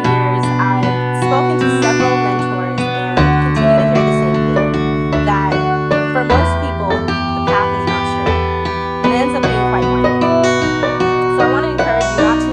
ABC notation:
X:1
M:4/4
L:1/16
Q:"Swing 16ths" 1/4=76
K:Dmix
V:1 name="Five-string banjo"
z16 | f z2 e d z2 d2 z e z f z d z | B2 z A z2 B2 z2 A2 z2 B z | f z2 ^d =d z2 d2 z ^d z f z =d z |]
V:2 name="Steel-string acoustic guitar"
[B,,B,DF]2 D2 B,2 F2 C D F2 D2 B,2 | [D,F]2 A,2 F2 D2 F2 D2 F2 D2 | [E,,G]4 G2 B,2 G2 B,2 G2 B,2 | [B,,F]2 B,2 E F ^D2 F2 D2 E F D2 |]
V:3 name="Upright bass" clef=bass
z16 | D,,3 B,,,3 C,,4 D,,6 | E,,3 F,,3 G,,4 E,,4 A,,,2 | B,,,3 G,,,3 A,,,4 B,,,6 |]